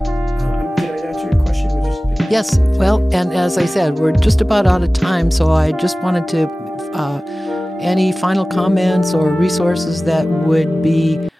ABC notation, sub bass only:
X:1
M:4/4
L:1/16
Q:"Swing 16ths" 1/4=85
K:Eblyd
V:1 name="Sub bass" clef=bass
E,,,4 z3 G,,,4 F,,, z2 C,,2- | C,,2 z4 z B,,, z2 C,, B,,, z A,,, D,,2 | z16 | z16 |]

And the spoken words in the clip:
Uh, um, did I answer your question? Was just yes. Well, and as I said, we're just about out of time, so I just wanted to uh, any final comments or resources that would be